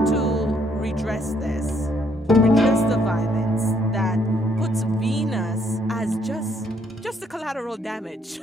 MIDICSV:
0, 0, Header, 1, 3, 480
1, 0, Start_track
1, 0, Key_signature, 3, "major"
1, 0, Tempo, 500000
1, 7834, End_track
2, 0, Start_track
2, 0, Title_t, "Felt piano"
2, 0, Program_c, 0, 0
2, 0, Control_c, 0, 64, 127
2, 0, Note_on_c, 0, 38, 38
2, 0, Note_on_c, 0, 57, 21
2, 0, Note_on_c, 0, 62, 24
2, 0, Note_on_c, 0, 66, 25
2, 0, Note_on_c, 0, 69, 55
2, 1566, Note_off_c, 0, 69, 0
2, 2163, Note_off_c, 0, 57, 0
2, 2164, Note_off_c, 0, 62, 0
2, 2165, Note_off_c, 0, 38, 0
2, 2165, Note_off_c, 0, 66, 0
2, 2199, Note_on_c, 0, 33, 26
2, 2209, Note_on_c, 0, 69, 41
2, 2222, Control_c, 0, 64, 0
2, 2264, Note_on_c, 0, 45, 27
2, 2329, Note_on_c, 0, 57, 25
2, 2400, Note_on_c, 0, 61, 24
2, 2446, Control_c, 0, 64, 127
2, 2464, Note_on_c, 0, 64, 25
2, 2533, Note_on_c, 0, 73, 26
2, 6325, Note_off_c, 0, 33, 0
2, 6335, Note_off_c, 0, 69, 0
2, 6390, Note_off_c, 0, 45, 0
2, 6455, Note_off_c, 0, 57, 0
2, 6526, Note_off_c, 0, 61, 0
2, 6590, Note_off_c, 0, 64, 0
2, 6659, Note_off_c, 0, 73, 0
2, 7834, End_track
3, 0, Start_track
3, 0, Title_t, "Cello section"
3, 0, Program_c, 1, 48
3, 0, Note_on_c, 1, 38, 43
3, 1906, Note_off_c, 1, 38, 0
3, 2208, Note_on_c, 1, 45, 36
3, 6334, Note_off_c, 1, 45, 0
3, 7834, End_track
0, 0, End_of_file